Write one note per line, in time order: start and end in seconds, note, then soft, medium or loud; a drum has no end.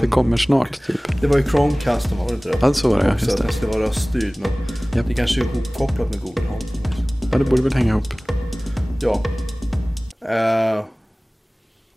0.02 0.10 A1 medium
0.13 kick loud
0.26 0.34 A1 loud
0.37 closed hi-hat medium
1.09 kick loud
1.09 closed hi-hat medium
1.22 1.38 A1 loud
1.33 closed hi-hat loud
1.46 1.54 A1 loud
1.46 closed hi-hat soft
1.57 kick loud
1.57 cross-stick medium
1.70 1.78 A1 medium
1.70 closed hi-hat medium
1.81 closed hi-hat medium
1.94 2.02 A1 medium
1.94 closed hi-hat soft
2.05 kick loud
2.05 closed hi-hat medium
2.29 closed hi-hat medium
2.42 closed hi-hat soft
2.53 2.62 A1 medium
2.53 kick loud
2.53 cross-stick loud
2.53 closed hi-hat medium
2.66 2.74 A1 medium
2.77 2.86 A1 medium
2.77 closed hi-hat medium
2.83 closed hi-hat medium
2.90 2.98 A1 medium
2.90 closed hi-hat soft
3.01 kick loud
3.01 closed hi-hat medium
3.14 3.30 A1 medium
3.25 closed hi-hat loud
3.38 3.45 A1 loud
3.38 closed hi-hat soft
3.49 kick loud
3.49 cross-stick loud
3.62 3.70 A1 medium
3.62 closed hi-hat medium
3.73 closed hi-hat medium
3.86 3.94 A1 medium
3.86 closed hi-hat soft
3.97 kick loud
3.97 closed hi-hat medium
4.21 closed hi-hat loud
4.34 closed hi-hat soft
4.45 4.54 A1 medium
4.45 kick loud
4.45 cross-stick loud
4.45 closed hi-hat medium
4.58 4.66 A1 medium
4.69 4.78 A1 medium
4.69 closed hi-hat medium
4.76 closed hi-hat soft
4.82 4.90 A1 medium
4.82 closed hi-hat soft
4.93 kick loud
4.93 closed hi-hat medium
5.06 5.22 A1 loud
5.17 closed hi-hat loud
5.30 5.38 A1 loud
5.30 closed hi-hat soft
5.41 kick loud
5.41 cross-stick loud
5.54 5.62 A1 medium
5.54 closed hi-hat medium
5.65 closed hi-hat medium
5.78 5.86 A1 medium
5.78 closed hi-hat soft
5.89 kick loud
5.89 closed hi-hat medium
6.13 closed hi-hat loud
6.26 closed hi-hat soft
6.37 6.46 A1 medium
6.37 kick loud
6.37 cross-stick medium
6.37 closed hi-hat soft
6.50 6.58 A1 medium
6.61 6.70 A1 medium
6.61 closed hi-hat medium
6.68 closed hi-hat soft
6.74 6.82 A1 medium
6.74 closed hi-hat soft
6.85 kick loud
6.85 closed hi-hat soft
6.98 7.14 A1 loud
7.09 closed hi-hat loud
7.22 7.30 A1 loud
7.22 closed hi-hat soft
7.33 kick loud
7.33 cross-stick medium
7.46 7.54 A1 medium
7.46 closed hi-hat soft
7.57 closed hi-hat medium
7.70 7.78 A1 medium
7.70 closed hi-hat soft
7.81 kick loud
7.81 closed hi-hat soft
8.05 closed hi-hat medium
8.18 closed hi-hat soft
8.29 8.38 A1 medium
8.29 kick loud
8.29 cross-stick medium
8.29 closed hi-hat soft
8.42 8.50 A1 medium
8.53 8.62 A1 medium
8.53 closed hi-hat medium
8.59 closed hi-hat soft
8.66 8.74 A1 medium
8.66 closed hi-hat soft
8.77 kick loud
8.77 closed hi-hat medium
8.90 9.06 A1 loud
9.01 closed hi-hat medium
9.14 9.22 A1 loud
9.14 closed hi-hat soft
9.25 kick loud
9.25 cross-stick medium
9.38 9.46 A1 medium
9.38 closed hi-hat soft
9.49 closed hi-hat medium
9.62 9.70 A1 medium
9.62 closed hi-hat soft
9.73 kick loud
9.73 closed hi-hat soft
9.97 closed hi-hat medium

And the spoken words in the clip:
Det kommer snart typ. det var i Chromecast, var det inte det? Ja, så var det. också Just att det. den ska vara röststyrd. Men Japp. det kanske är ihopkopplat med Google Home på något vis. Ja, det borde väl hänga ihop. Ja. Eh,